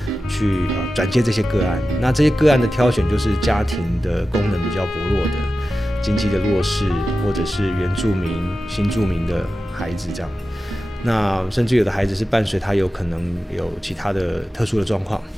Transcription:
0.07 C4 D#4 G4
0.24 G1 D#4
0.69 C4 D#4 G4
0.98 C4 D#4 G4
1.14 C4
1.43 G#1 C#4
1.61 A#1 C4 D#4 G4
1.89 C4 D#4 G4
2.05 G#1 C4
2.52 C4 D#4 G4
2.81 C4 D#4 G4
2.97 C#2 G#4
3.43 C#2 A#3 F4 G#4
3.71 A#3 F4 G#4
3.88 A#1
4.34 A#3 F4 G#4
4.43 G4
4.51 G#4
4.63 A#3 F4 G#4
5.08 C2
5.25 C#2 A#3 F4 G#4
5.70 A#1 C#4
6.16 A#3 F4 G#4
6.44 A#3 F4 G#4
6.61 G#1 G#4
6.90 G4
7.07 G#1 C4 D#4 G4
7.35 C4 D#4 G4
7.52 G1 F4
7.98 C4 D#4 G4
8.25 C4 D#4 G4
8.72 G#1
8.88 A#1 C4 D#4 G4
9.32 G#1 C4
9.79 C4 D#4 G4
10.09 C4 D#4 G4
10.24 C#2 G#4
10.71 C#2 A#3 F4 G#4
11.00 A#3 F4 G#4
11.17 A#1
11.61 A#3 F4 G#4
11.90 A#3 F4 G#4
12.36 C2
12.52 C#2 A#3 F4 G#4
12.99 A#1
13.44 A#3 F4 G#4
13.72 A#3 F4 G#4

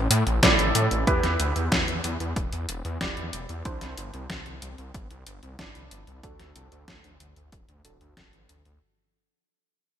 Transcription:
Already playing: E4 A4 C5
0.10 A2, closed hi-hat
0.27 A1, closed hi-hat
0.43 A2 E4 A4 D5, kick, snare, closed hi-hat
0.59 A1, closed hi-hat
0.75 A2, closed hi-hat
0.91 A1, closed hi-hat
1.07 E2 E4 G4 B4, kick, closed hi-hat
1.23 E2, snare, closed hi-hat
1.40 D2, closed hi-hat
1.56 E2, closed hi-hat
1.72 E2, kick, snare, closed hi-hat
1.88 E2, closed hi-hat
2.04 E2, closed hi-hat
2.20 E2, closed hi-hat
2.36 E1, kick, closed hi-hat
2.53 E2, closed hi-hat
2.69 E1, closed hi-hat
2.85 E2, closed hi-hat
3.01 E1 E4 G4 D5, kick, snare, closed hi-hat
3.17 E2, closed hi-hat
3.33 E1, closed hi-hat
3.49 E2, closed hi-hat
3.65 C2 D4 E4 C5, kick, closed hi-hat
3.81 C2, snare, closed hi-hat
3.98 G1, closed hi-hat
4.14 C2, closed hi-hat
4.30 C2, kick, snare, closed hi-hat
4.46 C2, closed hi-hat
4.62 C2, closed hi-hat
4.78 C2, closed hi-hat
4.94 G1, kick, closed hi-hat
5.11 C2, closed hi-hat
5.27 G1, closed hi-hat
5.43 C2, closed hi-hat
5.59 G1 D4 E4 D5, kick, snare, closed hi-hat
5.75 C2, closed hi-hat
5.91 G1, closed hi-hat
6.07 C2, closed hi-hat
6.23 D2 D4 F#4 A4, kick, closed hi-hat
6.40 D2, snare, closed hi-hat
6.56 C2, closed hi-hat
6.72 D2, closed hi-hat
6.88 D2, kick, snare, closed hi-hat
7.04 D2, closed hi-hat
7.20 D2, closed hi-hat
7.36 D2, closed hi-hat
7.52 D1, kick, closed hi-hat
7.69 D2, closed hi-hat
7.85 D1 D4 F#4 A4, closed hi-hat
8.01 D2, closed hi-hat
8.17 D1, kick, snare, closed hi-hat
8.33 A1, closed hi-hat
8.49 D2, closed hi-hat
8.65 D2, closed hi-hat

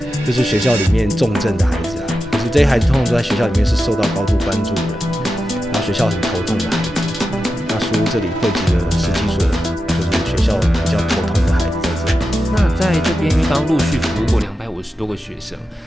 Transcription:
Already playing: A3 D4 F#4 B4, reverse cymbal
0.01 shaker
0.13 D3, shaker
0.26 shaker
0.38 D4, shaker
0.50 shaker
0.62 F#3, shaker
0.74 shaker
0.86 E3 G3 D4 E4 B4, kick, closed hi-hat, riser, shaker
0.98 shaker
1.10 E3, closed hi-hat, shaker
1.23 closed hi-hat, shaker
1.35 G3, snare, closed hi-hat, shaker
1.47 G3, shaker
1.59 B3, kick, closed hi-hat, shaker
1.72 snare, shaker
1.84 E4, closed hi-hat, shaker
1.96 shaker
2.08 E3, snare, closed hi-hat, shaker
2.21 closed hi-hat, shaker
2.33 E4, snare, closed hi-hat, shaker
2.45 closed hi-hat, shaker
2.57 A3, kick, closed hi-hat, shaker
2.69 closed hi-hat, shaker
2.81 E3, kick, closed hi-hat, shaker
2.94 snare, shaker
3.06 E3, closed hi-hat, shaker
3.18 closed hi-hat, shaker
3.30 G3, snare, closed hi-hat, shaker
3.43 G3, shaker
3.55 B3, kick, closed hi-hat, shaker
3.67 kick, shaker
3.79 E4, closed hi-hat, shaker
3.92 shaker
4.03 E3, snare, closed hi-hat, shaker
4.16 shaker
4.28 E4, kick, closed hi-hat, shaker
4.40 snare, shaker
4.52 A3, closed hi-hat, shaker
4.64 shaker
4.76 E3, snare, closed hi-hat, shaker
4.89 shaker
5.01 E3, closed hi-hat, shaker
5.13 closed hi-hat, shaker
5.25 G3, snare, closed hi-hat, shaker
5.37 G3, shaker
5.50 B3, closed hi-hat, shaker
5.62 shaker
5.74 E4, snare, closed hi-hat, shaker
5.86 shaker
5.98 E3, closed hi-hat, shaker
6.11 closed hi-hat, shaker
6.23 E4, snare, closed hi-hat, shaker
6.35 closed hi-hat, shaker
6.47 A3, closed hi-hat, shaker
6.60 closed hi-hat, shaker
6.72 E3, snare, closed hi-hat, shaker
6.84 closed hi-hat, shaker
6.96 E3, snare, closed hi-hat, shaker
7.02 closed hi-hat
7.08 closed hi-hat, shaker
7.14 closed hi-hat
7.20 G3, snare, closed hi-hat, shaker
7.33 G3, shaker
7.45 B3, snare, closed hi-hat, shaker
7.57 shaker
7.69 E4, snare, closed hi-hat, swell, shaker
7.81 snare, shaker
7.93 E3, snare, closed hi-hat, shaker
8.06 snare, closed hi-hat, shaker
8.43 snare
8.55 snare
8.67 E2 E3 G3 D4 E4 B4, kick, closed hi-hat, impact, shaker
8.79 shaker
8.91 E3, closed hi-hat, open hi-hat, shaker
9.03 E2, closed hi-hat, shaker
9.16 G3, snare, clap, closed hi-hat, shaker
9.28 G3, shaker
9.40 E2 B3, kick, closed hi-hat, open hi-hat, shaker
9.52 snare, shaker
9.64 E4, closed hi-hat, shaker
9.77 shaker
9.88 E2 E3, snare, closed hi-hat, open hi-hat, shaker
10.01 closed hi-hat, shaker
10.13 E4, snare, clap, closed hi-hat, shaker
10.25 B1, closed hi-hat, shaker
10.37 A3, kick, closed hi-hat, open hi-hat, shaker
10.50 closed hi-hat, shaker
10.62 E2 E3, kick, closed hi-hat, shaker
10.74 snare, shaker
10.86 E3, closed hi-hat, open hi-hat, shaker
10.98 E2, closed hi-hat, shaker
11.11 G3, snare, clap, closed hi-hat, shaker
11.23 G3, shaker
11.35 E2 B3, kick, closed hi-hat, open hi-hat, shaker
11.48 kick, shaker
11.60 E4, closed hi-hat, shaker
11.72 shaker
11.84 E2 E3, snare, closed hi-hat, open hi-hat, shaker
11.96 shaker
12.08 E4, kick, clap, closed hi-hat, shaker
12.21 B1, snare, shaker
12.33 A3, closed hi-hat, open hi-hat, shaker
12.45 shaker
12.57 E2 E3, kick, closed hi-hat, shaker
12.69 shaker
12.81 E3, closed hi-hat, open hi-hat, shaker
12.93 E2, closed hi-hat, shaker
13.06 G3, snare, clap, closed hi-hat, shaker
13.18 G3, shaker
13.30 E2 B3, kick, closed hi-hat, open hi-hat, shaker
13.43 snare, shaker
13.55 E4, closed hi-hat, shaker
13.67 shaker
13.79 E2 E3, snare, closed hi-hat, open hi-hat, shaker
13.92 closed hi-hat, shaker
14.04 E4, snare, clap, closed hi-hat, shaker
14.16 B1, closed hi-hat, shaker
14.28 A3, kick, closed hi-hat, open hi-hat, shaker

